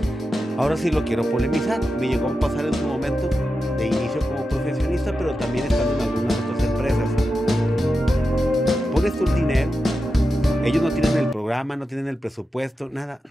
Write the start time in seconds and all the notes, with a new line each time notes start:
Already playing: A3 C4 D#4 G4
0.03 A2 D#4 A4, kick, closed hi-hat
0.07 C4
0.20 closed hi-hat
0.32 F3 C4 D#4 A4, snare
0.50 closed hi-hat
0.62 D2 C4 D#4 A4, closed hi-hat
0.79 closed hi-hat
0.90 D#2 D#3 A#3 D4 F4, kick, closed hi-hat
0.94 G3 A#3 D#4 G4 D5
1.23 A#3 D#4 G4 A#4 D5, closed hi-hat
1.39 kick, closed hi-hat
1.53 D#3 G3 A#3 D#4 G4 D5, snare
1.69 closed hi-hat
1.82 F2 D#4 G4 D5, kick, snare, closed hi-hat
1.87 A#3
1.99 closed hi-hat
2.12 A#3 D#4 G4 D5, kick, closed hi-hat
2.28 closed hi-hat
2.41 G2 A#3 D#4 G4 D5, kick, closed hi-hat
2.58 closed hi-hat
2.71 D#2 D#3 G3 A#3 D#4 G4 D5, snare
2.76 A#4
2.89 closed hi-hat
2.99 C2 C4 D4 D#4 C5 D5, closed hi-hat
3.04 C4 D#4 G4
3.18 closed hi-hat
3.31 C2 C3 G3 C4 D#4 G4, kick, closed hi-hat
3.36 D5
3.61 G4 D5, closed hi-hat
3.66 C4 D#4
3.78 closed hi-hat
3.91 D#2 C3 G3 C4 D#4 G4 D5, snare
4.21 G2 C4 D#4 G4 D5, kick, closed hi-hat
4.37 closed hi-hat
4.50 C3 C4 D#4 G4 D5, kick, closed hi-hat
4.79 C2 C4 D#4 G4 D5, kick, closed hi-hat
4.97 closed hi-hat
5.10 C3 G3 C4 D#4 G4 D5 D#5
5.28 G5
5.39 F1 C4 D#4 G4 D5 A#5, snare
5.57 snare
5.68 G1 G2 D3 F3 A#3 D4 F4 A4 D5, kick, crash, tambourine
5.73 A4
5.86 closed hi-hat
5.99 F3 A#3 D4 A4 D5, closed hi-hat, tambourine
6.16 G1, closed hi-hat
6.29 G2 F3 A#3 D4 A4, snare, tambourine
6.59 G1 F3 A#3 D4 A4, kick, closed hi-hat, tambourine
6.76 closed hi-hat
6.88 A1 G2 D3 F3 A#3 D4 A4, kick, closed hi-hat
7.06 closed hi-hat
7.18 G1 A#3 D4 A4, kick, closed hi-hat, tambourine
7.22 F3
7.35 closed hi-hat
7.48 A1 F3 A#3 D4 A4 A#4, snare, tambourine
7.76 F1 A#3 C4 D#4, closed hi-hat, tambourine
7.81 D#3 A#3 G4 A#4
7.95 closed hi-hat
8.08 F1 F2 C3 D#3 A#3 D#4 C5, kick, closed hi-hat, tambourine
8.25 closed hi-hat
8.38 D#3 A#3 D#4, closed hi-hat
8.53 C2, closed hi-hat
8.65 F2 C3 D#3 A#3, snare, tambourine
8.70 D#4
8.85 closed hi-hat
8.96 D2 D#3 A#3 D#4 D#5, kick, closed hi-hat, tambourine
9.14 closed hi-hat
9.25 C2 F2 C3 D#3 A#3 D#4, kick, closed hi-hat, tambourine
9.55 A#1 D#3 A#3 D#4, kick, closed hi-hat, tambourine
9.72 closed hi-hat
9.83 C3 D#3 A#3 D#4, snare, tambourine
10.02 closed hi-hat
10.12 C2 A#3 D4 D#4, kick, closed hi-hat, tambourine
10.16 D#3 G4
10.31 closed hi-hat
10.43 C3 D#3 A#3 D4 D5, kick, closed hi-hat, tambourine
10.73 D#3 A#3 D4 D5, closed hi-hat, tambourine
10.90 C2, closed hi-hat
11.02 C3 D#3 A#3 D4, snare, tambourine